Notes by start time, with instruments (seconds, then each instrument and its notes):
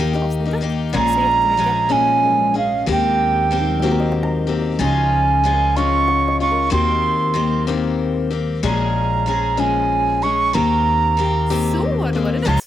Already playing: upright bass D#2, flute G5
0.00 steel-string acoustic guitar D#3 A#3 D#4 G4
0.13 steel-string acoustic guitar A#3 D#4 G4
0.45 steel-string acoustic guitar A#3 D#4 G4
0.61 steel-string acoustic guitar D#3 A#3 D#4 G4
0.93 upright bass A#1, steel-string acoustic guitar A#2 F3 G#3 C#4 G#4, flute A#5
1.57 steel-string acoustic guitar F3 G#3 C#4 G#4
1.89 steel-string acoustic guitar A#2 F3 G#3 C#4 G#4, flute G#5
2.54 steel-string acoustic guitar G#3 C#4 G#4
2.58 flute F5
2.86 upright bass D#2, steel-string acoustic guitar D#3 A#3 C4 G4
2.91 flute G5
3.51 steel-string acoustic guitar D#3 A#3 C4 G4
3.82 steel-string acoustic guitar D#3 A#3 C4 G4
4.47 steel-string acoustic guitar A#3 C4 G4
4.79 upright bass C#2, steel-string acoustic guitar C#3 F3 G#3 C#4 F4, flute G#5
5.44 steel-string acoustic guitar F3 G#3 C#4 F4
5.76 steel-string acoustic guitar C#3 F3 G#3 C#4 F4, flute C#6
6.40 steel-string acoustic guitar G#3 C#4 F4, flute C#6
6.70 upright bass D#2, steel-string acoustic guitar D#3 A#3 C4 G4, flute C6
7.34 steel-string acoustic guitar D#3 A#3 C4 G4
7.67 steel-string acoustic guitar D#3 A#3 C4 G4
8.31 steel-string acoustic guitar A#3 C4 G4
8.63 upright bass A#1, steel-string acoustic guitar A#2 F3 G#3 C#4 G#4, flute A#5
9.26 steel-string acoustic guitar F3 G#3 C#4 G#4
9.57 steel-string acoustic guitar A#2 F3 G#3 C#4 G#4, flute G#5
10.22 steel-string acoustic guitar G#3 C#4 G#4, flute C#6
10.53 upright bass D#2, steel-string acoustic guitar D#3 A#3 C4 G4, flute A#5
11.17 steel-string acoustic guitar D#3 A#3 C4 G4
11.50 steel-string acoustic guitar D#3 A#3 C4 G4
12.13 steel-string acoustic guitar A#3 C4 G4
12.45 upright bass C#2, steel-string acoustic guitar C#3 F3 G#3 C#4 F4, flute A#5